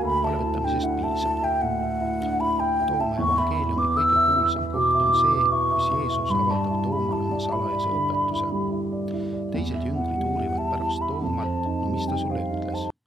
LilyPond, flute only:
\new Staff \with { instrumentName = "Flute" } { \time 4/4 \key g \lydian \tempo 4 = 76 b''16 a''8 g''16 fis''16 a''8 g''16 fis''4 b''16 g''8 a''16 | cis'''16 b''8 d'''16 e'''8. r16 d'''4 cis'''4 | b''16 a''8 b''16 a''8 b''4. r4 | r8 fis''8. a''8 b''16 a''4 g''16 f''8 a''16 | }